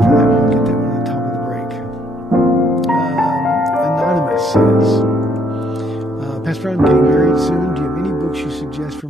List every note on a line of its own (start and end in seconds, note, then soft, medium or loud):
0.00 4.54 A#2 soft
0.00 2.30 F3 soft
0.06 2.32 C4 soft
0.06 4.59 D4 soft
0.12 4.60 A3 soft
2.31 4.57 F3 soft
2.31 4.57 A#3 soft
2.31 4.53 C4 soft
2.31 4.58 F4 soft
2.89 3.23 A#5 soft
3.18 3.57 A5 soft
3.45 3.97 F5 soft
3.73 4.21 D5 soft
4.01 4.36 C5 soft
4.28 4.68 A#4 soft
4.54 6.80 A2 soft
4.54 6.80 G3 soft
4.54 6.80 C4 soft
4.54 6.81 D#4 soft
4.54 6.81 A4 soft
6.79 9.01 D2 soft
6.79 9.01 D3 soft
6.79 9.01 C4 soft
6.83 9.01 F#4 soft
6.83 9.01 A4 soft